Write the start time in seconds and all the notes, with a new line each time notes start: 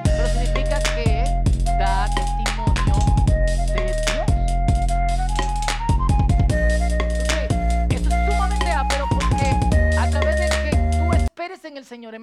0.05 F1 D#5, kick, closed hi-hat, crash
0.25 open hi-hat
0.35 F5
0.45 D#5, closed hi-hat
0.56 cross-stick
0.66 closed hi-hat
0.71 closed hi-hat
0.76 closed hi-hat
0.81 closed hi-hat
0.86 clap
1.06 F1 F5, kick, closed hi-hat
1.26 closed hi-hat
1.46 F1, kick, closed hi-hat
1.53 closed hi-hat
1.60 closed hi-hat
1.66 F5, closed hi-hat
1.86 open hi-hat
1.97 F#5
2.07 G#5, closed hi-hat
2.12 closed hi-hat
2.17 cross-stick, closed hi-hat
2.22 closed hi-hat
2.27 closed hi-hat
2.47 clap, closed hi-hat
2.57 A#5
2.67 F1, kick, closed hi-hat
2.77 C6, clap, closed hi-hat
2.87 F1 G#5, kick, closed hi-hat
2.94 F1, kick, closed hi-hat
3.01 closed hi-hat
3.07 F1, kick, closed hi-hat
3.17 F1, kick, closed hi-hat
3.27 F1 D#5, kick, closed hi-hat
3.48 open hi-hat
3.58 F5
3.68 D#5, closed hi-hat
3.78 D#1, cross-stick
3.88 closed hi-hat
3.93 closed hi-hat
3.98 closed hi-hat
4.03 closed hi-hat
4.08 clap, closed hi-hat
4.28 F1 F5, kick, closed hi-hat
4.48 closed hi-hat
4.68 F1, kick, closed hi-hat
4.75 closed hi-hat
4.82 closed hi-hat
4.89 F5, closed hi-hat
5.09 open hi-hat
5.18 F#5
5.29 G#5, closed hi-hat
5.36 cross-stick, closed hi-hat
5.42 closed hi-hat
5.49 closed hi-hat
5.56 D#1, closed hi-hat
5.62 closed hi-hat
5.69 clap, closed hi-hat
5.79 A#5
5.89 F1, kick, closed hi-hat
5.99 C6
6.09 F1 G#5, kick, closed hi-hat
6.19 F1, kick
6.29 F1 F5, kick, closed hi-hat
6.39 F1, kick
6.50 A#1 D#5, kick, closed hi-hat
6.70 open hi-hat
6.80 F5
6.90 D#5, closed hi-hat
7.00 cross-stick
7.10 closed hi-hat
7.15 closed hi-hat
7.20 closed hi-hat
7.25 closed hi-hat
7.30 clap, closed hi-hat
7.50 A#1 F5, kick, closed hi-hat
7.70 closed hi-hat
7.91 A#1, kick, closed hi-hat
7.97 closed hi-hat
8.04 closed hi-hat
8.11 F5, closed hi-hat
8.31 open hi-hat
8.41 F#5
8.51 G#5, closed hi-hat
8.56 closed hi-hat
8.61 cross-stick, closed hi-hat
8.66 closed hi-hat
8.71 closed hi-hat
8.91 clap, closed hi-hat
9.01 A#5
9.11 A#1, kick, closed hi-hat
9.21 C6, clap, closed hi-hat
9.31 A#1 G#5, kick, closed hi-hat
9.38 A#1, kick, closed hi-hat
9.45 closed hi-hat
9.52 A#1, kick, closed hi-hat
9.62 A#1, kick, closed hi-hat
9.72 D#2 D#5, kick, closed hi-hat
9.92 open hi-hat
10.02 F5
10.12 D#5, closed hi-hat
10.22 C#2, cross-stick
10.32 closed hi-hat
10.37 closed hi-hat
10.42 closed hi-hat
10.47 closed hi-hat
10.52 clap, closed hi-hat
10.72 D#2 F5, kick, closed hi-hat
10.92 closed hi-hat
11.13 D#2, kick, closed hi-hat
11.19 closed hi-hat